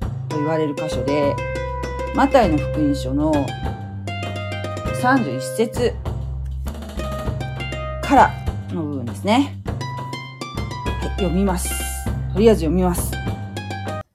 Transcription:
0.01 0.89 C3 medium
0.01 riq medium
0.01 frame drum medium
0.01 darbuka dum medium
0.19 darbuka ka soft
0.31 0.83 B4 medium
0.31 darbuka tek medium
0.31 frame drum medium
0.47 riq soft
0.63 darbuka ka soft
0.77 1.14 C5 medium
0.77 riq soft
0.92 1.21 C2 medium
0.92 riq medium
0.92 frame drum medium
0.92 darbuka dum medium
1.08 1.44 B4 medium
1.22 2.40 C2 medium
1.22 riq medium
1.22 frame drum medium
1.22 darbuka dum medium
1.38 1.61 C5 medium
1.38 riq soft
1.38 darbuka ka soft
1.55 1.83 B4 medium
1.68 riq soft
1.83 2.05 B4 medium
1.83 riq soft
1.83 darbuka tek medium
1.83 frame drum medium
1.98 2.07 C5 medium
1.98 riq soft
2.07 2.14 C5 medium
2.13 2.23 C5 medium
2.13 riq soft
2.23 2.31 C5 soft
2.28 2.36 C5 medium
2.28 riq soft
2.36 2.43 C5 medium
2.43 3.30 C2 loud
2.43 2.51 C5 medium
2.43 riq soft
2.43 frame drum medium
2.43 darbuka dum medium
2.52 2.57 C5 medium
2.58 3.63 C5 medium
2.58 darbuka ka soft
2.74 riq soft
2.74 darbuka tek medium
2.74 frame drum medium
2.89 riq soft
3.05 darbuka ka soft
3.20 riq soft
3.20 darbuka ka soft
3.33 3.62 C2 medium
3.33 3.54 G#5 medium
3.33 riq medium
3.33 darbuka dum medium
3.33 frame drum medium
3.48 4.31 G5 loud
3.63 4.81 G2 loud
3.63 riq medium
3.63 darbuka dum medium
3.63 frame drum medium
3.80 riq soft
3.80 darbuka ka soft
4.07 4.35 F5 medium
4.07 riq soft
4.23 4.64 D#5 medium
4.23 riq soft
4.23 darbuka tek medium
4.23 frame drum medium
4.36 5.24 F5 medium
4.41 riq soft
4.52 5.35 G5 medium
4.56 riq soft
4.64 4.76 D#5 medium
4.71 riq soft
4.77 4.99 D#5 medium
4.85 5.72 C3 medium
4.85 5.16 C5 medium
4.85 riq medium
4.85 darbuka dum medium
4.85 frame drum medium
4.99 5.94 D#5 medium
4.99 riq soft
4.99 darbuka ka soft
5.16 6.42 C5 medium
5.16 riq soft
5.16 darbuka tek medium
5.16 frame drum medium
5.31 riq soft
5.46 riq soft
5.61 riq soft
5.74 6.04 C2 medium
5.74 riq medium
5.74 darbuka dum medium
5.74 frame drum medium
6.05 6.63 C2 medium
6.05 riq medium
6.05 frame drum medium
6.05 darbuka dum medium
6.21 riq soft
6.21 darbuka ka soft
6.51 riq soft
6.51 darbuka ka soft
6.66 6.93 D2 medium
6.66 riq medium
6.66 darbuka tek medium
6.66 frame drum medium
6.74 riq medium
6.82 riq medium
6.89 riq medium
6.95 7.23 C2 medium
6.95 7.72 D#5 medium
6.95 riq medium
7.03 riq medium
7.12 riq medium
7.19 riq medium
7.25 8.12 C2 medium
7.25 riq medium
7.25 frame drum medium
7.25 darbuka dum medium
7.40 8.19 G5 medium
7.40 darbuka ka soft
7.56 8.03 F5 medium
7.56 riq soft
7.56 darbuka tek medium
7.56 frame drum medium
7.72 8.67 D#5 medium
7.72 riq soft
7.89 darbuka ka soft
8.02 8.92 F5 medium
8.02 riq soft
8.17 8.45 C2 medium
8.17 9.23 G5 medium
8.17 riq medium
8.17 frame drum medium
8.17 darbuka dum medium
8.46 9.63 G2 loud
8.46 riq medium
8.46 frame drum medium
8.46 darbuka dum medium
8.62 riq soft
8.62 darbuka ka soft
8.92 riq soft
8.92 darbuka ka soft
9.07 riq soft
9.07 darbuka tek medium
9.07 frame drum medium
9.23 riq soft
9.38 riq soft
9.38 darbuka ka soft
9.53 riq soft
9.53 darbuka ka soft
9.66 10.53 C3 medium
9.66 riq medium
9.66 frame drum medium
9.66 darbuka dum medium
9.81 10.19 B5 medium
9.81 darbuka ka soft
9.97 riq soft
9.97 darbuka tek medium
9.97 frame drum medium
10.12 10.57 C6 medium
10.12 riq soft
10.28 darbuka ka soft
10.41 11.06 D6 loud
10.41 riq soft
10.41 darbuka ka soft
10.55 10.84 C2 medium
10.55 10.77 C6 medium
10.55 riq medium
10.55 darbuka dum medium
10.55 frame drum medium
10.71 11.43 B5 medium
10.85 12.02 C2 medium
10.85 11.08 G#5 medium
10.85 riq medium
10.85 darbuka dum medium
10.85 frame drum medium
11.02 11.65 G5 medium
11.02 riq soft
11.18 11.71 F5 medium
11.31 riq soft
11.31 darbuka ka soft
11.46 riq soft
11.46 darbuka tek medium
11.46 frame drum medium
11.63 11.80 G5 medium
11.63 riq soft
11.71 12.60 F5 medium
11.77 12.63 G5 medium
11.77 riq soft
11.77 darbuka ka soft
11.91 darbuka ka soft
12.06 12.93 C2 loud
12.06 riq medium
12.06 darbuka dum medium
12.06 frame drum medium
12.22 darbuka ka soft
12.36 riq soft
12.36 darbuka tek medium
12.36 frame drum medium
12.52 riq soft
12.66 darbuka ka soft
12.82 riq soft
12.96 13.25 C2 medium
12.96 riq medium
12.96 darbuka dum medium
12.96 frame drum medium
13.13 13.63 G5 loud
13.26 14.01 G2 loud
13.26 riq medium
13.26 darbuka dum medium
13.26 frame drum medium
13.42 riq soft
13.57 13.76 G#5 loud
13.70 14.01 G5 medium
13.70 riq soft
13.85 14.01 D#5 medium
13.85 riq soft
13.85 darbuka tek medium
13.85 frame drum medium

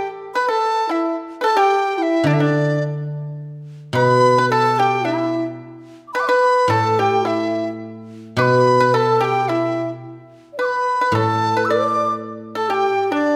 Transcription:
0.35 0.52 B4 medium
0.35 0.48 B4 medium
0.35 0.51 B5 medium
0.48 0.86 A4 medium
0.48 0.89 A4 medium
0.48 0.93 A5 medium
0.89 1.15 E4 medium
0.89 1.17 E5 medium
1.41 1.57 A4 medium
1.41 1.56 A4 medium
1.41 1.44 B4 medium
1.41 1.60 A5 medium
1.56 1.99 G4 medium
1.56 2.22 G4 medium
1.56 1.98 G5 medium
1.98 2.27 E4 medium
1.98 2.03 G5 medium
2.02 2.28 E5 medium
2.24 3.94 D3 medium
2.24 2.39 D4 medium
2.24 2.35 D5 medium
2.34 2.43 E5 medium
2.39 2.79 D4 medium
2.39 2.83 D5 medium
3.93 5.58 B2 medium
3.93 4.52 B4 medium
3.93 4.34 B4 medium
3.93 4.46 B5 medium
4.38 4.50 B4 medium
4.50 4.79 A4 medium
4.50 4.76 A4 medium
4.50 4.76 A5 loud
4.76 5.06 G4 medium
4.76 5.04 G4 medium
4.76 5.06 G5 medium
4.76 4.80 A5 medium
5.05 5.46 E4 medium
5.05 5.43 E4 medium
5.05 5.46 E5 medium
6.08 6.13 D6 soft
6.13 6.27 B4 medium
6.13 6.19 A5 soft
6.13 6.15 B5 soft
6.13 6.21 B5 medium
6.19 6.26 E5 soft
6.19 6.22 G5 soft
6.19 6.30 D6 medium
6.26 6.67 B4 medium
6.26 6.73 B4 medium
6.26 6.29 D5 medium
6.26 6.72 B5 medium
6.68 8.38 A2 medium
6.68 6.96 A4 medium
6.68 7.00 A4 medium
6.68 7.01 A5 loud
6.99 7.29 G4 medium
6.99 7.25 G4 medium
6.99 7.28 G5 medium
7.25 7.65 E4 medium
7.25 7.69 E4 medium
7.25 7.69 E5 medium
8.37 10.03 B2 medium
8.37 8.78 B4 medium
8.37 8.95 B4 medium
8.37 8.43 D6 medium
8.42 8.92 B5 medium
8.80 8.94 B4 medium
8.92 9.24 A4 medium
8.92 9.20 A4 medium
8.92 8.98 B5 medium
8.97 9.20 A5 loud
9.20 9.47 G4 medium
9.20 9.43 G4 medium
9.20 9.26 A5 medium
9.25 9.50 G5 medium
9.44 9.51 G4 soft
9.48 9.91 E4 medium
9.48 9.88 E4 medium
9.48 9.90 E5 medium
10.53 10.60 D5 medium
10.58 10.99 B4 medium
10.58 10.98 B4 medium
10.58 10.66 D6 medium
10.65 11.17 B5 medium
10.99 11.15 B4 medium
10.99 11.14 B4 medium
11.12 12.82 A2 medium
11.12 11.71 A4 medium
11.12 11.54 A4 medium
11.12 11.67 A5 loud
11.57 11.70 B4 medium
11.65 11.75 E6 medium
11.70 12.13 D5 medium
11.70 12.10 D5 medium
11.70 12.15 D6 medium
12.55 12.69 A4 medium
12.55 12.70 A4 medium
12.55 12.71 A5 medium
12.69 13.13 G4 medium
12.69 13.09 G4 medium
12.69 12.75 A5 medium
12.74 13.13 G5 medium
13.11 13.36 D4 medium
13.11 13.36 D5 medium

